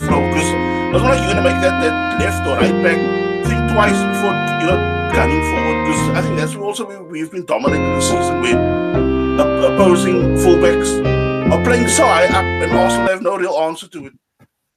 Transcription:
Already playing: felt piano D#3 A#3 G4 G#4
0.08 fingered electric bass F2, felt piano F3, viola D#4, steel-string acoustic guitar F4
0.14 felt piano G#4 C5
0.53 felt piano C4
0.91 fingered electric bass C2, felt piano D#4, viola F4
1.33 fingered electric bass F2, felt piano C4
1.78 felt piano D#4
2.18 fingered electric bass F2
2.59 fingered electric bass G2, felt piano F3 F4 A#4, viola G4
3.03 felt piano D4
3.44 fingered electric bass D2, felt piano A#3, viola F4
3.86 fingered electric bass G2, felt piano D4 G4
4.30 felt piano D3
4.70 fingered electric bass F2, felt piano G#4
5.12 fingered electric bass D#2, felt piano D#3 G4 A#4, viola D#4
5.55 felt piano A#3, steel-string acoustic guitar C5
5.96 fingered electric bass A#1, felt piano D#3, viola C4
7.66 fingered electric bass F1, felt piano F3 C4 D#4 G#4 C5, viola F4, steel-string acoustic guitar C5
8.10 felt piano F3 F4 F5
8.51 fingered electric bass F1, felt piano F3 D#4 D#5
8.93 fingered electric bass C2, felt piano C3 E4 G4 E5, viola G4
9.36 felt piano G3 D4 D5
9.77 fingered electric bass G2, felt piano C3 C4 C5
10.14 felt piano A#4
10.20 fingered electric bass C2, felt piano C3 C4 D#4 G#4 C5, viola G#4
10.64 felt piano G#3
11.04 fingered electric bass C2, felt piano C3, viola G4, steel-string acoustic guitar D#5
11.43 fingered electric bass F2, felt piano F3, viola A4
11.88 felt piano F3
12.29 fingered electric bass F2, felt piano F3
12.70 fingered electric bass A#1, felt piano A#3 D4 F4 D5, viola A#4

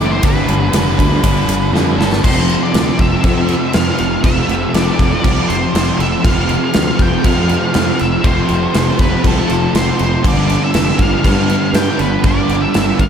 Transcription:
Already playing: distorted electric guitar A2 A3, overdriven electric guitar E3 C4 E4, lead electric guitar D5
0.00 fingered electric bass F#1, overdriven electric guitar A2 A3, distorted electric guitar E3
0.12 lead electric guitar C5
0.21 fingered electric bass G1, distorted electric guitar G2 D3 G3, overdriven electric guitar G2 D3 F3 B3 D4, kick, ride
0.26 lead electric guitar B4
0.46 fingered electric bass G1, distorted electric guitar D3 G3, overdriven electric guitar F3 B3 D4, ride
0.71 fingered electric bass F1, distorted electric guitar G2 D3 G3, overdriven electric guitar D3 F3 B3, snare, ride
0.75 overdriven electric guitar D4
0.97 fingered electric bass D2, overdriven electric guitar G2 D3 F3 G3 B3 D4, kick, ride
1.23 fingered electric bass G1, overdriven electric guitar G2 D3 F3 G3 B3 D4, kick, ride
1.46 fingered electric bass G1, distorted electric guitar D3 G3, ride
1.72 fingered electric bass F2, distorted electric guitar G2 D3 G3, overdriven electric guitar D3 F3 B3 D4, snare
1.98 fingered electric bass G1, overdriven electric guitar G2 F3 B3 D4, distorted electric guitar D3 G3, lead electric guitar A4, snare
2.13 snare
2.22 fingered electric bass F1, distorted electric guitar F2 C3 F3, overdriven electric guitar F2 C3 F3 A3 C4, lead electric guitar C5, kick, crash
2.49 crash
2.63 lead electric guitar D5
2.72 fingered electric bass D2, distorted electric guitar F2 C3 F3, snare, crash
2.99 fingered electric bass F1, lead electric guitar E5, kick, crash
3.21 distorted electric guitar F2 C3 F3, overdriven electric guitar F2 C3 F3, fingered electric bass F2, kick, crash
3.25 overdriven electric guitar A3 C4
3.48 distorted electric guitar C3 F3, crash
3.72 distorted electric guitar F2 C3 F3, fingered electric bass F2, lead electric guitar F5, snare, crash
3.98 fingered electric bass F1, crash
4.23 fingered electric bass F1, distorted electric guitar F2 C3 F3, overdriven electric guitar F2 C3 F3 A3 C4, lead electric guitar E5, kick, crash
4.49 fingered electric bass F1, crash
4.72 fingered electric bass F1, distorted electric guitar F2 C3 F3, lead electric guitar D5, snare, crash
4.99 fingered electric bass F1, kick, crash
5.22 fingered electric bass C2, overdriven electric guitar F2 C3 F3 A3 C4, distorted electric guitar F2 C3 F3, lead electric guitar D5, kick, crash
5.48 fingered electric bass F1, distorted electric guitar C3 F3, lead electric guitar C5, crash
5.73 fingered electric bass F1, distorted electric guitar F2 C3 F3, snare, crash
5.99 fingered electric bass F1, lead electric guitar E5, crash
6.23 fingered electric bass F1, overdriven electric guitar F2 C3 F3 A3 C4, distorted electric guitar F2 C3 F3, lead electric guitar F5, kick, crash
6.49 crash
6.64 lead electric guitar F5
6.72 fingered electric bass D2, distorted electric guitar F2 C3 F3, snare, crash
6.99 fingered electric bass F1, lead electric guitar G5, kick, crash
7.23 distorted electric guitar F2 C3 F3, overdriven electric guitar F2 C3 F3 A3 C4, fingered electric bass F2, lead electric guitar F5, kick, crash
7.48 distorted electric guitar C3 F3, crash
7.73 distorted electric guitar F2 C3 F3, fingered electric bass F2, snare, crash
7.99 fingered electric bass F1, lead electric guitar E5, crash
8.21 fingered electric bass F1, overdriven electric guitar F2 C3 F3 A3 C4, distorted electric guitar F2 C3 F3, lead electric guitar C5, kick, crash
8.49 fingered electric bass F1, crash
8.73 fingered electric bass F1, distorted electric guitar F2 C3 F3, snare, crash
8.99 fingered electric bass F1, lead electric guitar B4, kick, crash
9.22 fingered electric bass C2, overdriven electric guitar F2 C3 F3 A3 C4, distorted electric guitar F2 C3, kick, crash
9.27 distorted electric guitar F3, lead electric guitar A4
9.48 fingered electric bass F1, distorted electric guitar C3 F3, crash
9.74 fingered electric bass F1, distorted electric guitar F2 C3 F3, lead electric guitar C5, snare, crash
9.99 fingered electric bass F1, lead electric guitar C5, crash
10.23 fingered electric bass G1, distorted electric guitar G2 D3 G3, overdriven electric guitar G2 D3 F3 B3 D4, kick, crash
10.28 lead electric guitar D5
10.50 crash
10.64 lead electric guitar E5
10.73 fingered electric bass F1, distorted electric guitar G2 D3 G3, snare, crash
10.99 fingered electric bass G1, lead electric guitar F5, kick, crash
11.22 distorted electric guitar G2 D3 G3, overdriven electric guitar G2 D3 F3 B3, fingered electric bass G2, kick, crash
11.26 overdriven electric guitar D4
11.47 distorted electric guitar D3 G3, crash
11.73 distorted electric guitar G2 D3 G3, fingered electric bass G2, lead electric guitar G5, snare, crash
11.99 fingered electric bass G1, lead electric guitar B4, crash
12.23 fingered electric bass G1, distorted electric guitar G2 D3 G3, overdriven electric guitar G2 D3 F3 B3 D4, lead electric guitar D5, kick, crash
12.49 fingered electric bass G1, crash
12.62 lead electric guitar E5
12.73 fingered electric bass G1, distorted electric guitar G2 D3 G3, snare, crash
12.99 fingered electric bass G1, lead electric guitar F5, kick, crash

